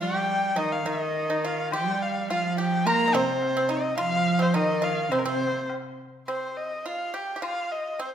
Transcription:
0.00 cello G3, pipa G4, erhu G5
0.56 cello D#3, pipa D#4, erhu D#5
0.72 erhu F5
0.85 cello D#3, pipa D#4, erhu D#5
1.30 pipa D#4
1.44 pipa F4, erhu F5
1.72 cello G3, pipa G4, erhu G5, high woodblock
2.02 erhu F5
2.30 cello F3, pipa F4, erhu F5, low woodblock
2.58 pipa G4, erhu G5
2.86 cello A#3, pipa A#4, erhu A#5, high woodblock
3.08 pipa D#4
3.14 cello C3, pipa C4, erhu C5
3.42 low woodblock
3.57 pipa C4
3.69 pipa D#4, erhu D#5
3.98 cello F3, pipa F4, erhu F5, high woodblock
4.39 pipa C4, erhu C5
4.54 cello D#3, pipa D#4, erhu D#5, low woodblock
4.82 pipa F4, erhu F5
5.12 cello C3, pipa C4, erhu C5, high woodblock
5.19 erhu A#4
5.25 cello C3, pipa C4, erhu C5
5.51 pipa A#3
5.69 high woodblock, low woodblock
6.28 pipa C4, erhu C5, high woodblock
6.57 erhu D#5
6.86 pipa F4, erhu F5
7.14 pipa G4, erhu G5
7.36 pipa G4
7.42 pipa F4, erhu F5, high woodblock
7.72 erhu D#5
7.99 pipa C4, erhu C5

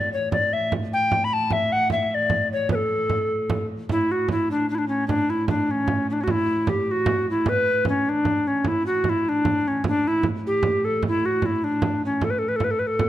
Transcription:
Already playing: viola da gamba A2, recorder D5
0.13 recorder C#5
0.32 recorder D5, frame drum
0.53 recorder E5, frame drum
0.72 frame drum
0.92 recorder G5, frame drum
1.12 frame drum
1.24 recorder B5
1.33 recorder A5
1.50 recorder E5, frame drum
1.70 recorder F#5, frame drum
1.90 recorder E5, frame drum
2.03 recorder E5
2.10 recorder E5, frame drum
2.15 recorder D5
2.30 frame drum
2.53 recorder C#5
2.69 recorder B4, frame drum
2.75 recorder A4
3.09 frame drum
3.50 frame drum
3.89 viola da gamba A2, recorder E4, frame drum
4.08 recorder F#4, frame drum
4.28 recorder E4, frame drum
4.50 recorder D4, frame drum
4.70 recorder D4
4.75 recorder D4 E4
4.88 recorder C#4
5.08 recorder D4, frame drum
5.29 recorder E4, frame drum
5.48 recorder D4, frame drum
5.67 recorder C#4, frame drum
5.88 frame drum
6.10 recorder C#4 D4
6.21 recorder C#4 F#4
6.27 recorder E4, frame drum
6.47 frame drum
6.67 recorder G4, frame drum
6.86 frame drum
6.91 recorder F#4
7.06 frame drum
7.30 recorder E4
7.46 recorder B4, frame drum
7.66 frame drum
7.85 recorder C#4, frame drum
8.05 recorder D4, frame drum
8.25 frame drum
8.47 recorder C#4
8.64 viola da gamba A2, recorder E4, frame drum
8.84 recorder F#4, frame drum
9.04 frame drum
9.09 recorder E4
9.25 frame drum
9.29 recorder D4
9.45 frame drum
9.68 recorder C#4
9.84 recorder D4, frame drum
10.04 recorder E4, frame drum
10.23 frame drum
10.43 recorder G4, frame drum
10.63 frame drum
10.85 recorder A4
11.03 frame drum
11.08 recorder E4
11.23 recorder F#4, frame drum
11.42 recorder E4, frame drum
11.62 recorder D4, frame drum
11.82 frame drum
12.05 recorder C#4
12.21 recorder A4, frame drum
12.30 recorder B4
12.39 recorder A4, frame drum
12.48 recorder B4
12.56 recorder A4
12.60 frame drum
12.64 recorder B4
12.71 recorder A4
12.79 recorder B4, frame drum
12.87 recorder A4
12.99 frame drum

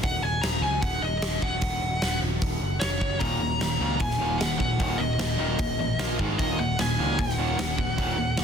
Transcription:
0.03 picked electric bass D#1, lead electric guitar F#5, kick, open hi-hat
0.22 picked electric bass D#1, lead electric guitar G#5
0.42 picked electric bass D#1, lead electric guitar A#5, snare, open hi-hat
0.61 picked electric bass C#2, lead electric guitar G#5
0.81 lead electric guitar F#5, kick, open hi-hat
1.01 picked electric bass D#1, lead electric guitar D#5
1.21 picked electric bass D#1, snare, open hi-hat
1.42 picked electric bass D#1, lead electric guitar F#5, kick
1.61 picked electric bass D#1, kick, open hi-hat
1.82 picked electric bass D#1
2.02 picked electric bass D#1, snare, open hi-hat
2.21 picked electric bass D#1
2.42 picked electric bass D#1, kick, open hi-hat
2.62 picked electric bass F#1
2.80 picked electric bass F1, lead electric guitar C#5, snare, open hi-hat
3.01 picked electric bass F#1, kick
3.19 picked electric bass D#1, overdriven electric guitar D#2 A#2 D#3, lead electric guitar A#5, kick, open hi-hat
3.40 picked electric bass D#1, overdriven electric guitar D#2 A#2
3.59 picked electric bass D#1, overdriven electric guitar D#2 A#2, snare, open hi-hat
3.79 picked electric bass C#2, overdriven electric guitar D#2 A#2 D#3
3.99 overdriven electric guitar D#2 A#2, lead electric guitar G#5, kick, open hi-hat
4.11 snare
4.19 picked electric bass D#1, overdriven electric guitar D#2 A#2 D#3
4.38 picked electric bass D#1, overdriven electric guitar D#2 A#2, lead electric guitar F#5, snare, open hi-hat
4.59 picked electric bass D#1, overdriven electric guitar D#2 A#2, lead electric guitar F#5, kick
4.79 picked electric bass D#1, overdriven electric guitar D#2 A#2 D#3, kick, open hi-hat
4.98 picked electric bass D#1, overdriven electric guitar D#2 A#2, lead electric guitar D#5
5.19 picked electric bass D#1, overdriven electric guitar D#2 A#2, snare, open hi-hat
5.38 picked electric bass D#1, overdriven electric guitar D#2 A#2 D#3
5.59 overdriven electric guitar D#2 A#2, kick, open hi-hat
5.79 picked electric bass A1, overdriven electric guitar D#2 A#2
5.99 picked electric bass A#1, overdriven electric guitar A#2 F3 A#3, snare, open hi-hat
6.19 picked electric bass G#1, overdriven electric guitar G#2 D#3 G#3, kick
6.39 picked electric bass D#1, overdriven electric guitar D#2 A#2 D#3, lead electric guitar D#5, kick, open hi-hat
6.59 picked electric bass D#1, overdriven electric guitar D#2 A#2, lead electric guitar F#5
6.79 picked electric bass D#1, overdriven electric guitar D#2 A#2, lead electric guitar G#5, snare, open hi-hat
6.99 picked electric bass C#2, overdriven electric guitar D#2 A#2 D#3
7.19 picked electric bass D#1, overdriven electric guitar D#2 A#2, lead electric guitar F#5, kick, open hi-hat
7.29 snare
7.38 picked electric bass D#1, overdriven electric guitar D#2 A#2 D#3
7.58 picked electric bass D#1, overdriven electric guitar D#2 A#2, snare, open hi-hat
7.78 picked electric bass D#1, overdriven electric guitar D#2 A#2, kick
7.98 picked electric bass D#1, overdriven electric guitar D#2 A#2 D#3, kick, open hi-hat
8.18 picked electric bass D#1, overdriven electric guitar D#2 A#2
8.37 picked electric bass D#1, overdriven electric guitar D#2 A#2, snare, open hi-hat

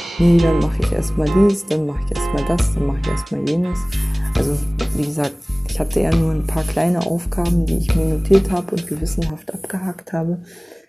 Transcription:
0.18 sub bass F1
0.39 sub bass G#1, clean electric guitar F4 G#4 C5, closed hi-hat
0.61 closed hi-hat
0.82 sub bass G#1, kick, cross-stick, closed hi-hat
1.26 clean electric guitar F4 G#4 C5, closed hi-hat
1.49 muted clean electric guitar stroke, closed hi-hat
1.71 closed hi-hat
1.95 sub bass F#1
2.15 sub bass F1, clean electric guitar F4 G#4 C5, closed hi-hat
2.38 clean electric guitar F4 G#4 C5, closed hi-hat
2.58 sub bass G#1, kick, cross-stick, closed hi-hat
3.03 clean electric guitar F4 G#4 C5, closed hi-hat
3.26 closed hi-hat
3.47 closed hi-hat
3.71 sub bass F1
3.92 sub bass G#1, clean electric guitar F4 G#4 C5, closed hi-hat
4.14 closed hi-hat
4.35 sub bass G#1, kick, cross-stick, closed hi-hat
4.79 cross-stick, closed hi-hat
5.03 closed hi-hat
5.24 closed hi-hat
5.48 sub bass F#1
5.69 sub bass F1, closed hi-hat
5.91 closed hi-hat
6.12 sub bass G#1, kick, cross-stick, closed hi-hat
6.57 open hi-hat
6.80 closed hi-hat
7.01 closed hi-hat
7.25 sub bass F1
7.45 sub bass G#1, closed hi-hat
7.68 closed hi-hat
7.89 sub bass G#1, kick, cross-stick, closed hi-hat
8.33 cross-stick, closed hi-hat
8.56 closed hi-hat
8.77 closed hi-hat
9.01 sub bass F#1
9.22 sub bass F1, closed hi-hat

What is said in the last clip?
Nee, dann mache ich erstmal dies, dann mache ich erstmal das, dann mache ich erstmal jenes. Also wie gesagt, ich hatte ja nur ein paar kleine Aufgaben, die ich mir notiert habe und gewissenhaft abgehakt habe.